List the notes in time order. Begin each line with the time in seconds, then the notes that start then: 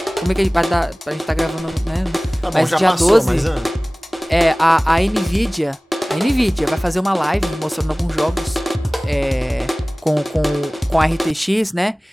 0.07 snare, closed hi-hat
0.17 snare, closed hi-hat
0.26 kick, closed hi-hat
0.36 snare
0.45 kick, closed hi-hat
0.55 snare
0.63 snare, closed hi-hat
0.73 kick
0.82 closed hi-hat
0.92 closed hi-hat
1.01 closed hi-hat
1.11 snare
1.20 snare, closed hi-hat
1.30 kick
1.39 snare, closed hi-hat
1.49 snare
1.58 snare, closed hi-hat
1.68 snare
1.77 kick, closed hi-hat
1.87 snare
1.96 kick, closed hi-hat
2.06 snare
2.15 snare, open hi-hat
2.24 kick
2.33 kick, closed hi-hat
2.43 snare
2.52 closed hi-hat
2.62 snare
2.71 closed hi-hat
2.81 snare
2.90 snare, closed hi-hat
3.00 kick
3.09 snare, closed hi-hat
3.28 kick, closed hi-hat
3.38 snare
3.46 kick, closed hi-hat
3.56 snare
3.65 snare, closed hi-hat
3.75 kick
3.84 closed hi-hat
3.94 closed hi-hat
4.03 closed hi-hat
4.13 snare
4.22 snare, closed hi-hat
4.32 kick
4.41 snare, closed hi-hat
4.51 snare
4.60 snare, closed hi-hat
4.70 snare
4.79 kick, closed hi-hat
4.89 snare
4.97 kick, closed hi-hat
5.08 snare
5.16 snare, open hi-hat
5.26 kick
5.35 kick, closed hi-hat
5.45 snare
5.54 closed hi-hat
5.73 closed hi-hat
5.92 snare, closed hi-hat
6.02 snare, closed hi-hat
6.11 snare, closed hi-hat
6.21 snare, closed hi-hat
6.30 kick, closed hi-hat
6.40 snare
6.48 kick, closed hi-hat
6.59 snare
6.67 snare, closed hi-hat
6.77 kick
6.86 closed hi-hat
6.96 closed hi-hat
7.05 closed hi-hat
7.15 snare
7.24 snare, closed hi-hat
7.34 kick
7.43 snare, closed hi-hat
7.53 snare
7.62 snare, closed hi-hat
7.72 snare
7.80 kick, closed hi-hat
7.91 snare
7.99 kick, closed hi-hat
8.09 snare
8.18 snare, open hi-hat
8.28 kick
8.37 snare, open hi-hat
8.47 kick
8.56 snare, closed hi-hat
8.66 snare, closed hi-hat
8.70 snare, closed hi-hat
8.75 kick
8.85 kick, closed hi-hat
8.94 snare, open hi-hat
9.04 kick
9.13 kick, closed hi-hat
9.23 snare
9.31 kick, closed hi-hat
9.41 snare
9.50 kick, closed hi-hat
9.60 snare
9.69 snare, closed hi-hat
9.79 kick
9.88 closed hi-hat
9.98 closed hi-hat
10.07 closed hi-hat
10.17 snare
10.26 snare, closed hi-hat
10.36 kick
10.44 snare, closed hi-hat
10.55 snare
10.63 snare, closed hi-hat
10.73 snare
10.82 kick, closed hi-hat
10.92 snare
11.01 kick, closed hi-hat
11.11 snare
11.20 snare, open hi-hat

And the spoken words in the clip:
como é que a gente vai dar. A gente tá gravando, né? Tá bom, Mas já dia passou, 12 mas... ah, É, a, a Nvidia. A Nvidia vai fazer uma live mostrando alguns jogos. É, com, com, com a RTX, né?